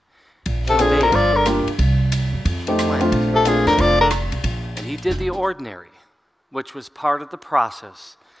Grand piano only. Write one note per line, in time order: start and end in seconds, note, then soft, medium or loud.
0.79 1.13 C4 medium
0.79 1.13 D4 medium
0.79 1.13 F4 medium
0.79 1.13 A4 medium
1.46 1.66 A#3 medium
1.46 1.66 D4 medium
1.46 1.66 F4 medium
1.46 1.66 G4 medium
2.68 2.98 A3 medium
2.68 2.98 C4 medium
2.68 2.99 D#4 medium
2.68 2.99 G4 medium
3.01 3.43 A3 medium
3.01 3.43 C4 medium
3.01 3.43 D4 medium
3.01 3.43 F4 medium
3.46 3.95 A3 medium
3.46 3.96 C4 medium
3.46 3.95 D4 medium
3.46 3.96 F4 medium
5.31 5.62 A3 medium
5.31 5.62 C4 medium
5.31 5.62 D4 medium
5.31 5.63 F4 medium
5.65 5.76 A3 medium
5.65 5.76 C4 medium
5.65 5.76 D4 medium
5.65 5.76 G4 medium